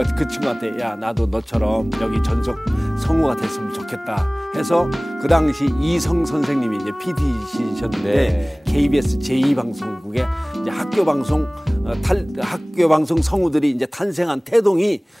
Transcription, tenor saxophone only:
0, 0, Header, 1, 2, 480
1, 0, Start_track
1, 0, Tempo, 750000
1, 1711, Time_signature, 4, 2, 24, 8
1, 8660, End_track
2, 0, Start_track
2, 0, Title_t, "Tenor saxophone"
2, 0, Program_c, 0, 66
2, 0, Note_on_c, 0, 65, 93
2, 732, Note_off_c, 0, 65, 0
2, 1249, Note_on_c, 0, 67, 100
2, 1607, Note_off_c, 0, 67, 0
2, 1639, Note_on_c, 0, 69, 86
2, 1713, Note_off_c, 0, 69, 0
2, 1724, Note_on_c, 0, 67, 104
2, 2446, Note_on_c, 0, 65, 89
2, 2456, Note_off_c, 0, 67, 0
2, 2679, Note_off_c, 0, 65, 0
2, 2683, Note_on_c, 0, 67, 97
2, 3166, Note_on_c, 0, 65, 92
2, 3175, Note_off_c, 0, 67, 0
2, 3399, Note_off_c, 0, 65, 0
2, 3406, Note_on_c, 0, 68, 94
2, 3622, Note_off_c, 0, 68, 0
2, 3647, Note_on_c, 0, 66, 91
2, 5294, Note_off_c, 0, 66, 0
2, 6281, Note_on_c, 0, 66, 93
2, 6384, Note_off_c, 0, 66, 0
2, 6521, Note_on_c, 0, 64, 96
2, 6682, Note_on_c, 0, 62, 89
2, 6691, Note_off_c, 0, 64, 0
2, 6846, Note_on_c, 0, 59, 77
2, 6856, Note_off_c, 0, 62, 0
2, 7004, Note_on_c, 0, 62, 85
2, 7014, Note_off_c, 0, 59, 0
2, 7478, Note_off_c, 0, 62, 0
2, 8660, End_track
0, 0, End_of_file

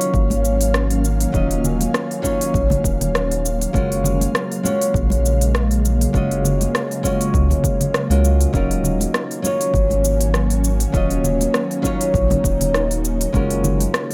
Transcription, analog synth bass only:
0, 0, Header, 1, 2, 480
1, 0, Start_track
1, 0, Tempo, 600000
1, 1072, Time_signature, 4, 2, 24, 8
1, 11306, End_track
2, 0, Start_track
2, 0, Title_t, "Analog synth bass"
2, 0, Program_c, 0, 38
2, 111, Note_on_c, 0, 32, 93
2, 1008, Note_off_c, 0, 32, 0
2, 1072, Note_on_c, 0, 27, 99
2, 1489, Note_off_c, 0, 27, 0
2, 2034, Note_on_c, 0, 34, 96
2, 2194, Note_off_c, 0, 34, 0
2, 2273, Note_on_c, 0, 27, 101
2, 2929, Note_off_c, 0, 27, 0
2, 2994, Note_on_c, 0, 30, 100
2, 3410, Note_off_c, 0, 30, 0
2, 3954, Note_on_c, 0, 34, 95
2, 4850, Note_off_c, 0, 34, 0
2, 4913, Note_on_c, 0, 30, 100
2, 5329, Note_off_c, 0, 30, 0
2, 5872, Note_on_c, 0, 37, 95
2, 6033, Note_off_c, 0, 37, 0
2, 6480, Note_on_c, 0, 37, 96
2, 6767, Note_off_c, 0, 37, 0
2, 6830, Note_on_c, 0, 27, 92
2, 7248, Note_off_c, 0, 27, 0
2, 7790, Note_on_c, 0, 32, 91
2, 8688, Note_off_c, 0, 32, 0
2, 8749, Note_on_c, 0, 27, 98
2, 9168, Note_off_c, 0, 27, 0
2, 9711, Note_on_c, 0, 34, 95
2, 9873, Note_off_c, 0, 34, 0
2, 9953, Note_on_c, 0, 27, 106
2, 10609, Note_off_c, 0, 27, 0
2, 10672, Note_on_c, 0, 30, 99
2, 11089, Note_off_c, 0, 30, 0
2, 11306, End_track
0, 0, End_of_file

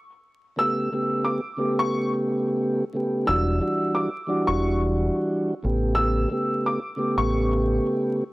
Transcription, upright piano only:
0, 0, Header, 1, 2, 480
1, 0, Start_track
1, 0, Tempo, 674157
1, 417, Time_signature, 4, 2, 24, 8
1, 5924, End_track
2, 0, Start_track
2, 0, Title_t, "Upright piano"
2, 0, Program_c, 0, 0
2, 418, Note_on_c, 0, 88, 107
2, 869, Note_off_c, 0, 88, 0
2, 886, Note_on_c, 0, 86, 76
2, 1240, Note_off_c, 0, 86, 0
2, 1275, Note_on_c, 0, 85, 93
2, 1488, Note_off_c, 0, 85, 0
2, 2330, Note_on_c, 0, 88, 112
2, 2785, Note_off_c, 0, 88, 0
2, 2810, Note_on_c, 0, 86, 77
2, 3162, Note_off_c, 0, 86, 0
2, 3185, Note_on_c, 0, 85, 90
2, 3402, Note_off_c, 0, 85, 0
2, 4236, Note_on_c, 0, 88, 101
2, 4698, Note_off_c, 0, 88, 0
2, 4743, Note_on_c, 0, 86, 80
2, 5089, Note_off_c, 0, 86, 0
2, 5110, Note_on_c, 0, 85, 88
2, 5325, Note_off_c, 0, 85, 0
2, 5924, End_track
0, 0, End_of_file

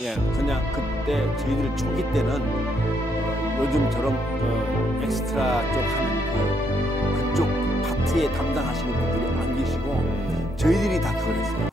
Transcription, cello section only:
0, 0, Header, 1, 2, 480
1, 0, Start_track
1, 0, Key_signature, 0, "minor"
1, 0, Tempo, 652174
1, 122, Time_signature, 4, 2, 24, 8
1, 8605, End_track
2, 0, Start_track
2, 0, Title_t, "Cello section"
2, 0, Program_c, 0, 48
2, 119, Note_on_c, 0, 64, 76
2, 811, Note_off_c, 0, 64, 0
2, 837, Note_on_c, 0, 62, 71
2, 1080, Note_off_c, 0, 62, 0
2, 1082, Note_on_c, 0, 60, 78
2, 1799, Note_on_c, 0, 62, 86
2, 1802, Note_off_c, 0, 60, 0
2, 2034, Note_on_c, 0, 64, 92
2, 2041, Note_off_c, 0, 62, 0
2, 2979, Note_off_c, 0, 64, 0
2, 2995, Note_on_c, 0, 60, 99
2, 3704, Note_off_c, 0, 60, 0
2, 3716, Note_on_c, 0, 57, 88
2, 3953, Note_on_c, 0, 64, 107
2, 3959, Note_off_c, 0, 57, 0
2, 4676, Note_on_c, 0, 62, 84
2, 4678, Note_off_c, 0, 64, 0
2, 4915, Note_on_c, 0, 59, 90
2, 4919, Note_off_c, 0, 62, 0
2, 5874, Note_on_c, 0, 60, 85
2, 5878, Note_off_c, 0, 59, 0
2, 6349, Note_off_c, 0, 60, 0
2, 6356, Note_on_c, 0, 59, 69
2, 7559, Note_off_c, 0, 59, 0
2, 7800, Note_on_c, 0, 64, 84
2, 8492, Note_off_c, 0, 64, 0
2, 8520, Note_on_c, 0, 62, 84
2, 8605, Note_off_c, 0, 62, 0
2, 8605, End_track
0, 0, End_of_file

